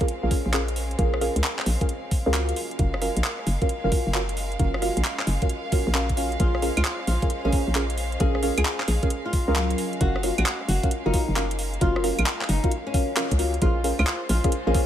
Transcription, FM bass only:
0.23 A#1
0.46 A#1
0.99 A#1
1.36 C#2
1.66 A#1
2.26 C#2
2.79 F#1
3.17 A#1
3.47 F#1
3.84 F#1
4.07 F#1
4.60 F#1
4.97 A#1
5.27 F#1
5.87 A#1
6.40 A#1
6.77 C#2
7.07 A#1
7.45 A#1
7.67 A#1
8.20 A#1
8.58 C#2
8.88 A#1
9.48 C#2
10.01 F#1
10.38 A#1
10.68 F#1
11.06 F#1
11.28 F#1
11.81 F#1
12.19 A#1
12.49 F#1
13.31 C#2
13.62 A#1
13.99 C#2
14.29 A#1
14.67 A#1

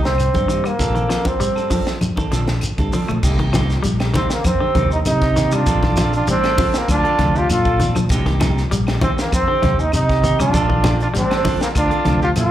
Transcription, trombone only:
0.05 C4
0.66 A#3
1.27 C4
4.15 C4
4.32 A#3
4.46 C4
4.92 D#4
5.07 D#4
5.55 D4
6.16 D4
6.30 C4
6.78 A#3
6.91 D4
7.37 F4
7.52 F4
9.02 C4
9.20 A#3
9.35 C4
9.80 D#4
9.94 D#4
10.41 D4
11.02 D4
11.17 C4
11.63 A#3
11.77 D4
12.24 F4
12.38 F4

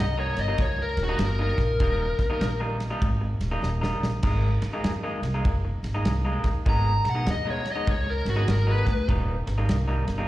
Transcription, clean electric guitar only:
0.17 D#3 G3 A#3 D#4
0.37 muted clean electric guitar stroke
0.48 D#3 G3 A#3 D#4
0.78 muted clean electric guitar stroke
1.09 D#3 G3 A#3 D#4
1.39 D#3 G3 A#3 D#4
1.80 D#3 G3 A#3 D#4
2.19 muted clean electric guitar stroke
2.30 D#3 G3 A#3 D#4
2.60 D#3 G3 A#3 D#4
2.80 muted clean electric guitar stroke
2.90 D#3 G3 A#3 D#4
3.21 muted clean electric guitar stroke
3.51 D#3 G3 A#3 D#4
3.81 D#3 G3 A#3 D#4
4.23 D#3 G#3 A#3 D#4
4.62 muted clean electric guitar stroke
4.73 D#3 G#3 A#3 D#4
5.03 D#3 G#3 A#3 D#4
5.23 muted clean electric guitar stroke
5.34 D#3 G#3 A#3 D#4
5.65 muted clean electric guitar stroke
5.94 D#3 G#3 A#3 D#4
6.25 D#3 G#3 A#3 D#4
6.66 D#3 G#3 B3 D#4
7.05 muted clean electric guitar stroke
7.15 D#3 G#3 B3 D#4
7.45 D#3 G#3 B3 D#4
7.65 muted clean electric guitar stroke
7.75 D#3 G#3 B3 D#4
8.06 muted clean electric guitar stroke
8.36 D#3 G#3 B3 D#4
8.67 D#3 G#3 B3 D#4
9.08 D#3 G3 A#3 D#4
9.47 muted clean electric guitar stroke
9.58 D#3 G3 A#3 D#4
9.88 D#3 G3 A#3 D#4
10.08 muted clean electric guitar stroke
10.18 D#3 G3 A#3 D#4

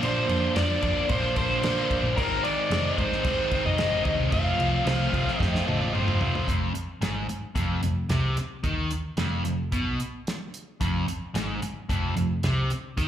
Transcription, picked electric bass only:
0.03 A#2
0.28 F2
0.57 F2
0.83 F2
1.09 A#2
2.03 A#2
2.17 G#1
2.70 F1
2.98 G#2
3.65 F1
3.91 G#1
4.05 D#2
4.18 C2
4.32 F1
4.59 C2
4.86 C2
5.13 C2
5.40 F2
5.67 A1
5.94 G1
6.20 F1
6.48 F1
6.74 muted picked electric bass stroke
7.01 G#1
7.29 muted picked electric bass stroke
7.55 F1
7.82 F1
8.09 C2
8.36 muted picked electric bass stroke
8.63 D#2
8.91 muted picked electric bass stroke
9.17 F1
9.44 F1
9.72 B1
10.81 F1
11.07 muted picked electric bass stroke
11.35 G#1
11.62 muted picked electric bass stroke
11.89 F1
12.16 F1
12.44 C2
12.71 muted picked electric bass stroke
12.97 D#2

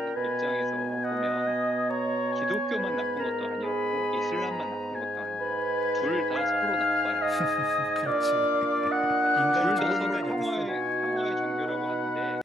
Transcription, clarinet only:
Already playing: A#4
0.16 B4
1.03 D#5
1.90 C#5
2.76 B4
3.19 A#4
3.63 G#4
5.40 B4
6.37 F5
7.22 D#5
8.06 D5
8.92 F#5
9.78 F5
10.22 F4
10.67 F#4
11.67 B4

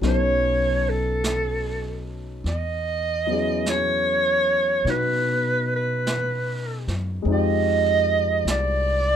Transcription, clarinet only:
0.08 C#5
0.89 A4
2.48 D#5
3.69 C#5
4.90 B4
5.76 B4
7.32 D#5
8.50 D5

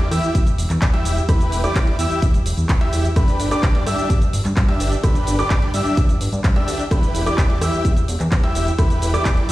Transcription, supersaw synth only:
0.11 E4 G4 E5
0.94 E4 G4 E5
1.29 E4 G4 B4
1.64 E4 G4 D5
1.99 E4 G4 E5
2.81 E4 G4 E5
3.16 D4 G4 B4
3.51 D4 G4 D5
3.86 D4 G4 E5
4.69 D4 G4 E5
5.04 D4 G4 B4
5.39 D4 G4 D5
5.74 D4 G4 E5
6.56 D4 G4 E5
6.91 E4 G4 B4
7.26 E4 G4 D5
7.61 E4 G4 E5
8.43 E4 G4 E5
8.79 E4 G4 B4
9.14 E4 G4 D5

